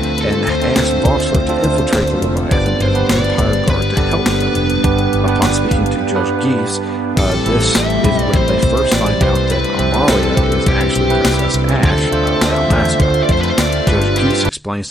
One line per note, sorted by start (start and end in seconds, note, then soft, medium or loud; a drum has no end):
0.00 0.31 D2 medium
0.00 0.72 D3 medium
0.00 2.49 D3 medium
0.00 2.47 A3 medium
0.00 0.47 C4 medium
0.00 2.47 C4 medium
0.00 0.47 D4 medium
0.00 0.47 F4 medium
0.00 2.49 F4 medium
0.00 0.48 A4 medium
0.00 0.20 B4 medium
0.00 2.49 E5 medium
0.00 closed hi-hat medium
0.18 0.49 A4 medium
0.18 closed hi-hat medium
0.32 closed hi-hat soft
0.47 0.68 D2 medium
0.47 2.19 C5 medium
0.47 closed hi-hat medium
0.61 1.24 C4 medium
0.61 1.24 D4 medium
0.61 1.24 F4 medium
0.61 1.24 A4 medium
0.61 closed hi-hat soft
0.76 0.97 D2 medium
0.76 snare loud
0.76 closed hi-hat medium
0.76 tambourine medium
0.91 closed hi-hat soft
1.05 1.26 D2 medium
1.05 kick medium
1.05 closed hi-hat medium
1.20 closed hi-hat medium
1.34 1.56 D2 medium
1.34 kick loud
1.34 closed hi-hat medium
1.49 2.21 C4 medium
1.49 2.22 D4 medium
1.49 2.22 F4 medium
1.49 2.22 A4 medium
1.49 closed hi-hat soft
1.64 1.85 D2 loud
1.64 closed hi-hat medium
1.78 closed hi-hat soft
1.93 2.14 D2 medium
1.93 snare loud
1.93 closed hi-hat medium
1.93 tambourine medium
2.07 closed hi-hat medium
2.22 2.43 F1 medium
2.22 closed hi-hat medium
2.37 closed hi-hat medium
2.51 2.72 G1 loud
2.51 3.35 G2 medium
2.51 7.13 G3 medium
2.51 7.13 B3 medium
2.51 2.82 B3 medium
2.51 7.13 D4 medium
2.51 2.82 D4 medium
2.51 2.82 G4 medium
2.51 2.83 B4 medium
2.51 2.82 D5 loud
2.51 kick loud
2.51 closed hi-hat medium
2.66 closed hi-hat soft
2.80 3.01 G1 loud
2.80 3.11 C5 medium
2.80 closed hi-hat medium
2.94 3.67 B3 medium
2.94 3.67 D4 medium
2.94 3.67 G4 medium
2.94 3.68 B4 medium
2.94 closed hi-hat medium
3.09 3.30 G1 loud
3.09 3.69 D5 loud
3.09 snare loud
3.09 closed hi-hat medium
3.09 tambourine medium
3.24 closed hi-hat soft
3.38 3.60 G1 medium
3.38 kick medium
3.38 closed hi-hat medium
3.53 closed hi-hat medium
3.68 3.89 G1 medium
3.68 6.56 B4 medium
3.68 kick loud
3.68 closed hi-hat medium
3.82 closed hi-hat medium
3.97 4.18 G1 loud
3.97 4.59 B3 medium
3.97 4.59 D4 medium
3.97 4.59 G4 medium
3.97 4.59 A4 medium
3.97 kick medium
3.97 closed hi-hat medium
4.11 closed hi-hat soft
4.26 4.47 G1 loud
4.26 snare loud
4.26 closed hi-hat loud
4.26 tambourine medium
4.40 closed hi-hat medium
4.55 4.76 F1 medium
4.55 closed hi-hat medium
4.70 closed hi-hat medium
4.84 5.05 G1 loud
4.84 5.68 G2 medium
4.84 5.15 B3 medium
4.84 5.15 D4 medium
4.84 5.15 G4 medium
4.84 5.15 B4 medium
4.84 kick loud
4.84 closed hi-hat medium
4.98 closed hi-hat soft
5.13 5.34 G1 loud
5.13 closed hi-hat medium
5.27 5.90 B3 medium
5.27 5.90 D4 medium
5.27 5.90 G4 medium
5.27 5.90 B4 medium
5.27 closed hi-hat medium
5.42 5.63 G1 medium
5.42 snare loud
5.42 closed hi-hat medium
5.42 tambourine medium
5.57 closed hi-hat soft
5.71 5.92 G1 medium
5.71 5.99 F5 medium
5.71 kick medium
5.71 closed hi-hat medium
5.86 closed hi-hat medium
6.01 6.55 G5 medium
6.15 6.87 B3 medium
6.15 6.87 D4 medium
6.15 6.88 G4 medium
6.15 6.88 B4 loud
6.59 7.13 B5 medium
7.16 7.38 A1 loud
7.16 8.00 A2 medium
7.16 9.19 G3 medium
7.16 9.19 A3 medium
7.16 7.37 C4 medium
7.16 9.19 C4 medium
7.16 7.38 E4 medium
7.16 7.38 G4 medium
7.16 7.38 A4 medium
7.16 7.78 A4 loud
7.16 kick loud
7.16 closed hi-hat medium
7.16 crash medium
7.32 closed hi-hat soft
7.46 7.67 A1 loud
7.46 7.87 C4 medium
7.46 7.88 E4 medium
7.46 7.88 G4 medium
7.46 7.88 A4 medium
7.46 closed hi-hat medium
7.61 closed hi-hat medium
7.75 7.97 A1 loud
7.75 8.23 E5 loud
7.75 snare loud
7.75 closed hi-hat medium
7.75 tambourine medium
7.90 closed hi-hat soft
8.04 8.25 B1 medium
8.04 8.87 C4 medium
8.04 8.87 E4 medium
8.04 8.87 G4 medium
8.04 8.88 B5 medium
8.04 kick medium
8.04 closed hi-hat medium
8.19 8.36 D5 loud
8.19 closed hi-hat medium
8.33 8.55 A1 loud
8.33 8.94 C5 loud
8.33 kick loud
8.33 closed hi-hat medium
8.48 closed hi-hat medium
8.62 8.84 C2 medium
8.62 kick medium
8.62 closed hi-hat medium
8.77 closed hi-hat medium
8.92 9.13 A1 loud
8.92 9.20 D5 medium
8.92 snare loud
8.92 closed hi-hat loud
8.92 tambourine medium
9.06 closed hi-hat medium
9.21 9.63 C2 loud
9.21 10.04 C3 medium
9.21 11.81 C3 medium
9.21 11.81 G3 medium
9.21 9.67 C4 medium
9.21 11.81 C4 medium
9.21 11.81 D4 medium
9.21 9.68 E4 medium
9.21 9.68 G4 medium
9.21 9.68 B4 medium
9.21 9.51 C5 medium
9.21 13.83 E5 medium
9.21 kick loud
9.21 closed hi-hat medium
9.35 closed hi-hat medium
9.50 10.11 B4 medium
9.50 closed hi-hat medium
9.64 closed hi-hat soft
9.79 10.00 C2 loud
9.79 10.20 C4 medium
9.79 10.21 E4 medium
9.79 10.21 G4 medium
9.79 10.21 C5 medium
9.79 closed hi-hat medium
9.94 closed hi-hat medium
10.08 10.29 C2 medium
10.08 10.68 A4 medium
10.08 snare loud
10.08 closed hi-hat medium
10.08 tambourine medium
10.23 closed hi-hat soft
10.37 10.58 C2 medium
10.37 10.89 C4 medium
10.37 10.89 E4 medium
10.37 10.89 G4 medium
10.37 10.90 B4 medium
10.37 kick medium
10.37 closed hi-hat medium
10.52 closed hi-hat medium
10.66 10.88 C2 loud
10.66 11.51 G4 medium
10.66 kick loud
10.66 closed hi-hat medium
10.81 closed hi-hat medium
10.96 11.17 B1 loud
10.96 closed hi-hat medium
11.10 11.62 C4 medium
11.10 11.62 E4 medium
11.10 11.62 G4 medium
11.10 11.62 B4 medium
11.10 closed hi-hat medium
11.25 11.46 C2 loud
11.25 snare loud
11.25 closed hi-hat loud
11.25 tambourine medium
11.39 closed hi-hat medium
11.54 11.75 C2 loud
11.54 closed hi-hat medium
11.69 closed hi-hat medium
11.83 12.04 D2 loud
11.83 12.67 D3 medium
11.83 13.85 D3 medium
11.83 13.85 A3 medium
11.83 13.85 C4 medium
11.83 12.04 D4 medium
11.83 12.04 F4 medium
11.83 14.49 F4 medium
11.83 12.04 A4 medium
11.83 12.44 A4 loud
11.83 12.04 C5 medium
11.83 kick loud
11.83 closed hi-hat medium
11.98 closed hi-hat soft
12.12 12.33 D2 medium
12.12 12.53 D4 medium
12.12 12.54 F4 medium
12.12 12.54 A4 medium
12.12 12.54 C5 medium
12.12 closed hi-hat medium
12.27 closed hi-hat medium
12.41 12.62 D2 loud
12.41 12.97 E5 loud
12.41 snare loud
12.41 closed hi-hat medium
12.41 tambourine medium
12.56 closed hi-hat soft
12.70 12.91 E2 loud
12.70 13.53 D4 medium
12.70 13.53 F4 medium
12.70 13.53 A4 medium
12.70 13.54 C5 medium
12.70 kick medium
12.70 closed hi-hat medium
12.85 closed hi-hat medium
13.00 13.21 D2 loud
13.00 13.23 C5 loud
13.00 kick loud
13.00 closed hi-hat medium
13.14 closed hi-hat soft
13.23 13.32 D5 medium
13.29 13.50 F2 medium
13.29 13.41 C5 medium
13.29 kick medium
13.29 closed hi-hat medium
13.41 13.50 B4 medium
13.41 closed hi-hat medium
13.50 13.59 C5 medium
13.58 13.79 D2 loud
13.58 13.89 D5 loud
13.58 snare loud
13.58 closed hi-hat loud
13.58 tambourine medium
13.73 closed hi-hat medium
13.87 14.29 G1 medium
13.87 14.49 G2 medium
13.87 14.49 G3 medium
13.87 14.34 D4 medium
13.87 14.49 D4 medium
13.87 14.34 F4 medium
13.87 14.34 G4 medium
13.87 14.49 A4 medium
13.87 14.49 B4 medium
13.87 14.34 B4 medium
13.87 14.18 B4 medium
13.87 kick loud
13.87 closed hi-hat medium
14.02 closed hi-hat medium
14.16 14.49 G4 loud
14.16 closed hi-hat medium
14.31 closed hi-hat soft
14.45 14.49 G1 medium
14.45 14.49 D4 medium
14.45 14.49 F4 medium
14.45 14.49 G4 medium
14.45 14.49 B4 medium
14.45 closed hi-hat medium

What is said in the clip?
and asked Vossler to infiltrate the Leviathan as an Empire guard to help them upon speaking to Judge Ghis, uh, this is when they first find out that Amalia is actually Princess Ashe of Dalmasca. Judge Ghis explains